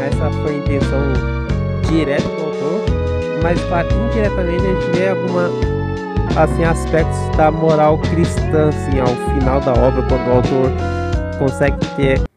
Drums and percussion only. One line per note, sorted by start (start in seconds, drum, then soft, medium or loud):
0.11 kick loud
0.11 closed hi-hat loud
0.11 muted conga soft
0.32 closed hi-hat soft
0.32 muted conga soft
0.47 closed hi-hat medium
0.66 kick medium
0.66 high conga medium
0.81 snare loud
0.81 closed hi-hat medium
0.81 muted conga soft
1.01 muted conga soft
1.01 low conga medium
1.15 kick loud
1.15 closed hi-hat medium
1.15 high conga medium
1.15 low conga medium
1.49 kick medium
1.49 closed hi-hat medium
1.69 muted conga soft
1.84 kick medium
1.84 closed hi-hat medium
1.84 high conga soft
2.18 snare loud
2.18 closed hi-hat medium
2.18 muted conga soft
2.18 high conga medium
2.38 closed hi-hat soft
2.53 open hi-hat medium
2.87 kick loud
2.87 closed hi-hat loud
2.87 muted conga soft
3.07 closed hi-hat soft
3.22 closed hi-hat medium
3.41 kick medium
3.41 high conga medium
3.56 snare loud
3.56 closed hi-hat medium
3.76 muted conga soft
3.76 low conga medium
3.90 kick loud
3.90 closed hi-hat medium
3.90 high conga medium
3.90 low conga medium
4.11 snare soft
4.24 kick medium
4.24 closed hi-hat medium
4.45 muted conga soft
4.59 kick medium
4.59 closed hi-hat medium
4.59 high conga soft
4.80 snare soft
4.93 snare loud
4.93 closed hi-hat medium
4.93 high conga medium
5.14 muted conga soft
5.28 open hi-hat medium
5.62 kick loud
5.62 closed hi-hat loud
5.62 low conga medium
5.82 muted conga soft
5.97 closed hi-hat medium
6.16 kick medium
6.16 high conga medium
6.30 snare loud
6.30 closed hi-hat medium
6.51 low conga medium
6.65 kick medium
6.65 closed hi-hat medium
6.65 high conga medium
6.65 low conga medium
6.86 snare soft
6.99 kick medium
6.99 closed hi-hat medium
7.20 muted conga soft
7.33 kick medium
7.33 closed hi-hat medium
7.33 high conga soft
7.68 snare medium
7.68 muted conga soft
7.68 high conga medium
7.88 muted conga soft
8.03 snare medium
8.23 snare medium
8.36 kick loud
8.36 closed hi-hat loud
8.36 low conga medium
8.72 closed hi-hat medium
8.92 kick medium
8.92 high conga medium
9.06 snare medium
9.06 closed hi-hat medium
9.26 muted conga soft
9.26 low conga medium
9.41 kick medium
9.41 closed hi-hat medium
9.41 high conga medium
9.41 low conga medium
9.61 snare soft
9.74 kick medium
9.74 closed hi-hat medium
9.96 muted conga soft
10.09 kick medium
10.09 closed hi-hat medium
10.09 high conga soft
10.43 snare loud
10.43 closed hi-hat medium
10.43 muted conga soft
10.43 high conga medium
10.64 closed hi-hat medium
10.78 open hi-hat medium
11.12 kick loud
11.12 closed hi-hat loud
11.12 low conga medium
11.32 closed hi-hat medium
11.32 muted conga soft
11.48 closed hi-hat medium
11.68 kick medium
11.68 high conga medium
11.81 snare loud
11.81 closed hi-hat medium
11.81 muted conga soft
12.02 muted conga soft
12.02 low conga medium
12.16 kick loud
12.16 closed hi-hat medium
12.16 high conga medium
12.16 low conga medium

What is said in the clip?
essa foi a intenção direta do autor, mas claro, indiretamente a gente vê alguma assim aspectos da moral cristã assim ao final da obra quando o autor consegue ter